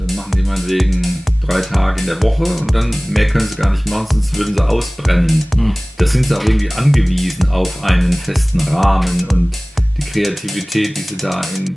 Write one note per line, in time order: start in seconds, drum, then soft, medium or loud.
0.09 open hi-hat medium
0.33 kick loud
0.33 closed hi-hat medium
0.45 open hi-hat soft
0.56 open hi-hat medium
0.69 closed hi-hat soft
0.80 kick loud
0.80 closed hi-hat medium
0.92 closed hi-hat soft
1.04 open hi-hat medium
1.27 kick loud
1.27 closed hi-hat medium
1.51 open hi-hat medium
1.63 closed hi-hat soft
1.74 kick loud
1.74 closed hi-hat medium
1.98 open hi-hat medium
2.22 kick loud
2.22 closed hi-hat medium
2.45 open hi-hat medium
2.58 closed hi-hat soft
2.69 kick loud
2.69 closed hi-hat medium
2.81 closed hi-hat soft
2.92 open hi-hat medium
3.16 kick loud
3.16 closed hi-hat medium
3.29 closed hi-hat soft
3.40 open hi-hat medium
3.52 closed hi-hat soft
3.63 kick loud
3.63 closed hi-hat medium
3.87 open hi-hat medium
4.10 kick loud
4.10 closed hi-hat medium
4.23 open hi-hat soft
4.34 open hi-hat medium
4.47 closed hi-hat soft
4.58 kick loud
4.58 closed hi-hat medium
4.70 closed hi-hat soft
4.81 open hi-hat medium
5.05 kick loud
5.05 closed hi-hat medium
5.29 open hi-hat medium
5.41 closed hi-hat soft
5.52 kick loud
5.52 closed hi-hat medium
5.76 open hi-hat medium
6.00 kick loud
6.00 closed hi-hat medium
6.23 open hi-hat medium
6.36 closed hi-hat soft
6.47 kick loud
6.47 closed hi-hat medium
6.59 closed hi-hat soft
6.71 open hi-hat medium
6.94 kick loud
6.94 closed hi-hat medium
7.06 closed hi-hat soft
7.18 open hi-hat medium
7.30 closed hi-hat soft
7.41 kick loud
7.41 closed hi-hat medium
7.65 open hi-hat medium
7.88 kick loud
7.88 closed hi-hat medium
8.01 open hi-hat soft
8.12 open hi-hat medium
8.25 closed hi-hat soft
8.36 kick loud
8.36 closed hi-hat medium
8.48 closed hi-hat soft
8.59 open hi-hat medium
8.83 kick loud
8.83 closed hi-hat medium
9.07 open hi-hat medium
9.19 closed hi-hat soft
9.30 kick loud
9.30 closed hi-hat medium
9.54 open hi-hat medium
9.77 kick loud
9.77 closed hi-hat medium
10.01 open hi-hat medium
10.14 closed hi-hat soft
10.25 closed hi-hat medium
10.37 closed hi-hat soft
10.48 open hi-hat medium
10.61 closed hi-hat soft
10.72 closed hi-hat medium
10.84 closed hi-hat soft
10.96 open hi-hat medium
11.08 closed hi-hat soft
11.19 closed hi-hat medium
11.32 closed hi-hat soft
11.43 open hi-hat medium
11.55 closed hi-hat soft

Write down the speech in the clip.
dann machen die meinetwegen drei Tage in der Woche und dann mehr können sie gar nicht machen, sonst würden sie ausbrennen. Hm. Da sind sie auch irgendwie angewiesen auf einen festen Rahmen und die Kreativität, die sie da in